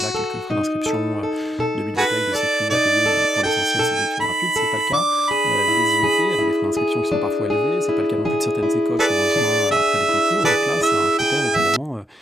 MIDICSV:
0, 0, Header, 1, 3, 480
1, 0, Start_track
1, 0, Tempo, 736196
1, 323, Time_signature, 12, 3, 24, 8
1, 7670, End_track
2, 0, Start_track
2, 0, Title_t, "Harmonica"
2, 0, Program_c, 0, 22
2, 1287, Note_on_c, 0, 66, 53
2, 1287, Note_on_c, 0, 68, 53
2, 1287, Note_on_c, 0, 71, 76
2, 1326, Note_off_c, 0, 68, 0
2, 1332, Note_off_c, 0, 66, 0
2, 1531, Note_on_c, 0, 74, 77
2, 1541, Note_off_c, 0, 71, 0
2, 1759, Note_off_c, 0, 74, 0
2, 1763, Note_on_c, 0, 74, 88
2, 2230, Note_off_c, 0, 74, 0
2, 2239, Note_on_c, 0, 79, 75
2, 2708, Note_off_c, 0, 79, 0
2, 2739, Note_on_c, 0, 83, 74
2, 3199, Note_off_c, 0, 83, 0
2, 3216, Note_on_c, 0, 86, 76
2, 3453, Note_on_c, 0, 83, 91
2, 3462, Note_off_c, 0, 86, 0
2, 4384, Note_off_c, 0, 83, 0
2, 5864, Note_on_c, 0, 69, 59
2, 5864, Note_on_c, 0, 71, 59
2, 5864, Note_on_c, 0, 74, 85
2, 5906, Note_off_c, 0, 69, 0
2, 5907, Note_off_c, 0, 71, 0
2, 6321, Note_off_c, 0, 74, 0
2, 6333, Note_on_c, 0, 76, 79
2, 6794, Note_off_c, 0, 76, 0
2, 6813, Note_on_c, 0, 69, 56
2, 6813, Note_on_c, 0, 71, 56
2, 6813, Note_on_c, 0, 74, 80
2, 6864, Note_off_c, 0, 69, 0
2, 6870, Note_off_c, 0, 71, 0
2, 7042, Note_off_c, 0, 74, 0
2, 7060, Note_on_c, 0, 76, 79
2, 7285, Note_off_c, 0, 76, 0
2, 7293, Note_on_c, 0, 79, 81
2, 7535, Note_on_c, 0, 76, 82
2, 7544, Note_off_c, 0, 79, 0
2, 7670, Note_off_c, 0, 76, 0
2, 7670, End_track
3, 0, Start_track
3, 0, Title_t, "Steel-string acoustic guitar"
3, 0, Program_c, 1, 25
3, 0, Note_on_c, 1, 66, 45
3, 0, Note_on_c, 1, 69, 59
3, 83, Note_off_c, 1, 69, 0
3, 95, Note_on_c, 1, 69, 58
3, 300, Note_off_c, 1, 69, 0
3, 324, Note_on_c, 1, 47, 70
3, 328, Note_on_c, 1, 63, 61
3, 333, Note_off_c, 1, 66, 0
3, 560, Note_on_c, 1, 69, 62
3, 756, Note_off_c, 1, 47, 0
3, 795, Note_off_c, 1, 69, 0
3, 803, Note_on_c, 1, 69, 57
3, 1035, Note_off_c, 1, 69, 0
3, 1035, Note_on_c, 1, 47, 70
3, 1043, Note_on_c, 1, 69, 65
3, 1278, Note_off_c, 1, 69, 0
3, 1286, Note_on_c, 1, 69, 64
3, 1472, Note_off_c, 1, 47, 0
3, 1523, Note_off_c, 1, 69, 0
3, 1531, Note_on_c, 1, 69, 59
3, 1761, Note_off_c, 1, 63, 0
3, 1765, Note_on_c, 1, 47, 73
3, 1769, Note_on_c, 1, 63, 57
3, 1986, Note_off_c, 1, 69, 0
3, 1994, Note_on_c, 1, 69, 68
3, 2197, Note_off_c, 1, 47, 0
3, 2240, Note_off_c, 1, 69, 0
3, 2253, Note_on_c, 1, 69, 62
3, 2465, Note_off_c, 1, 69, 0
3, 2469, Note_on_c, 1, 47, 69
3, 2473, Note_on_c, 1, 69, 67
3, 2719, Note_off_c, 1, 69, 0
3, 2733, Note_on_c, 1, 69, 66
3, 2910, Note_off_c, 1, 47, 0
3, 2965, Note_off_c, 1, 69, 0
3, 2972, Note_on_c, 1, 69, 60
3, 3180, Note_off_c, 1, 63, 0
3, 3181, Note_off_c, 1, 69, 0
3, 3208, Note_on_c, 1, 52, 70
3, 3209, Note_on_c, 1, 62, 60
3, 3461, Note_on_c, 1, 68, 64
3, 3640, Note_off_c, 1, 52, 0
3, 3703, Note_on_c, 1, 64, 50
3, 3930, Note_on_c, 1, 52, 68
3, 3933, Note_off_c, 1, 68, 0
3, 3936, Note_on_c, 1, 68, 61
3, 4162, Note_off_c, 1, 64, 0
3, 4164, Note_on_c, 1, 64, 55
3, 4360, Note_off_c, 1, 52, 0
3, 4409, Note_off_c, 1, 68, 0
3, 4412, Note_on_c, 1, 68, 60
3, 4637, Note_off_c, 1, 62, 0
3, 4638, Note_on_c, 1, 52, 69
3, 4640, Note_on_c, 1, 62, 59
3, 4888, Note_off_c, 1, 68, 0
3, 4890, Note_on_c, 1, 68, 63
3, 5075, Note_off_c, 1, 52, 0
3, 5140, Note_off_c, 1, 64, 0
3, 5142, Note_on_c, 1, 64, 54
3, 5379, Note_off_c, 1, 68, 0
3, 5379, Note_on_c, 1, 52, 67
3, 5381, Note_on_c, 1, 68, 61
3, 5622, Note_off_c, 1, 64, 0
3, 5625, Note_on_c, 1, 64, 54
3, 5805, Note_off_c, 1, 52, 0
3, 5860, Note_off_c, 1, 68, 0
3, 5863, Note_on_c, 1, 68, 59
3, 6101, Note_on_c, 1, 52, 69
3, 6102, Note_off_c, 1, 62, 0
3, 6105, Note_on_c, 1, 62, 56
3, 6123, Note_off_c, 1, 64, 0
3, 6329, Note_off_c, 1, 68, 0
3, 6337, Note_on_c, 1, 68, 59
3, 6525, Note_off_c, 1, 52, 0
3, 6577, Note_on_c, 1, 64, 47
3, 6802, Note_off_c, 1, 68, 0
3, 6807, Note_on_c, 1, 52, 69
3, 6811, Note_on_c, 1, 68, 65
3, 7041, Note_off_c, 1, 64, 0
3, 7049, Note_on_c, 1, 64, 56
3, 7237, Note_off_c, 1, 52, 0
3, 7286, Note_off_c, 1, 68, 0
3, 7303, Note_on_c, 1, 68, 59
3, 7532, Note_off_c, 1, 62, 0
3, 7537, Note_on_c, 1, 52, 70
3, 7539, Note_on_c, 1, 59, 59
3, 7652, Note_off_c, 1, 59, 0
3, 7670, Note_off_c, 1, 52, 0
3, 7670, Note_off_c, 1, 64, 0
3, 7670, Note_off_c, 1, 68, 0
3, 7670, End_track
0, 0, End_of_file